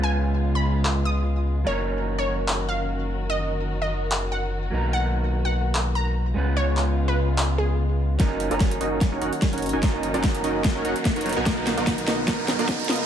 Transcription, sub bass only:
X:1
M:4/4
L:1/16
Q:"Swing 16ths" 1/4=147
K:F#
V:1 name="Sub bass" clef=bass
C,,16 | F,,,16- | F,,,12- F,,,2 B,,,2- | B,,,12- B,,,2 C,,2- |
C,,16 | F,,,3 F,,,3 F,,,3 F,,, F,,, z2 F,,,2 F,,, | F,,,3 F,,,3 F,,,3 F,,, F,,, z2 F,,,2 B,,, | B,,,3 B,,,3 B,,,2 B,,,3 B,,,3 C,,2 |]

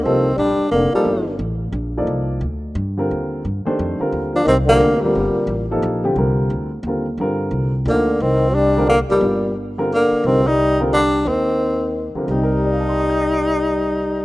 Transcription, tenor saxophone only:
X:1
M:3/4
L:1/8
Q:"Swing" 1/4=176
K:Cdor
V:1 name="Tenor saxophone"
C2 D2 B, G,- | G,2 z4 | z6 | z6 |
z D C B,2 G,- | G,3 z3 | z6 | z4 B,2 |
C2 D2 B, G,- | G,2 z2 B,2 | C E2 z D2 | C4- C z |
E6- | E6 |]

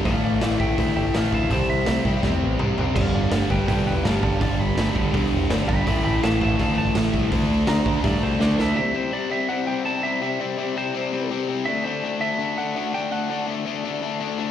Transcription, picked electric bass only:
X:1
M:4/4
L:1/8
Q:1/4=165
K:Clyd
V:1 name="Picked electric bass" clef=bass
A,,, A,,, A,,, A,,, D,, G,,, A,,, D,, | C,, C,, C,, C,, E,, A,,, C,, C,, | G,,, G,,, G,,, G,,, C,, E,,, G,,, G,,, | G,,, G,,, G,,, G,,, C,, E,,, G,,, G,,, |
A,,, A,,, A,,, A,,, D,, G,,, A,,, C,, | D,, D,, D,, D,, G,, C,, D,, D,, | z8 | z8 |
z8 | z8 |]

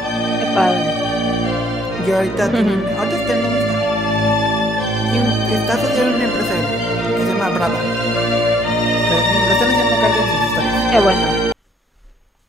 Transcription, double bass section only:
X:1
M:3/4
L:1/8
Q:1/4=63
K:Bb
V:1 name="Double bass section" clef=bass
B,,,2 B,,,2 B,,,2 | A,,,2 A,,,2 A,,,2 | B,,,2 B,,,2 B,,,2 | B,,,2 B,,,2 B,,,2 |]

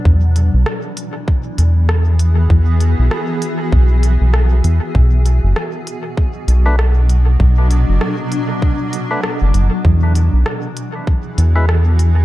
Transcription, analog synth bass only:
X:1
M:4/4
L:1/16
Q:"Swing 16ths" 1/4=98
K:Emix
V:1 name="Analog synth bass" clef=bass
E,,3 B,,, z6 E,,6 | E,,3 B,,, z4 B,,,3 B,,,3 E,, z | B,,,3 F,,, z6 B,,,6 | B,,,3 F,,, z8 z F,,, F,,, z |
E,,3 B,,, z6 E,,6 |]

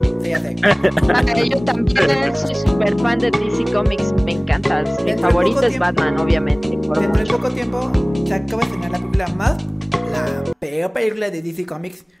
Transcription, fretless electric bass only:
X:1
M:4/4
L:1/16
Q:"Swing 16ths" 1/4=91
K:C#mix
V:1 name="Fretless electric bass" clef=bass
A,,,4 C,,3 z B,,,4 A,,,2 G,,,2 | C,,4 B,,,3 z F,,,4 C,,2 A,,,2 | B,,,4 C,,3 z D,,4 B,,,2 B,,,2 | C,,4 B,,,3 z G,,,4 A,,,2 E,,,2 |]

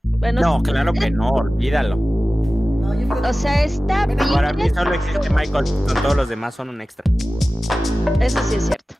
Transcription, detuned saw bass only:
X:1
M:4/4
L:1/8
Q:"Swing 16ths" 1/4=137
K:Gmix
V:1 name="Detuned saw bass" clef=bass
A,,,3 A,,,4 A,,,- | A,,,3 A,,,4 G,,, | G,,,3 G,,,4 G,,,- | G,,,3 G,,, z4 |
A,,,3 A,,,4 A,,, |]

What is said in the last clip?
Bueno, No, claro que no, olvídalo. No, yo O sea, como- está bien. Para mí solo existe Michael Keaton, todos los demás son un extra. eso sí es cierto.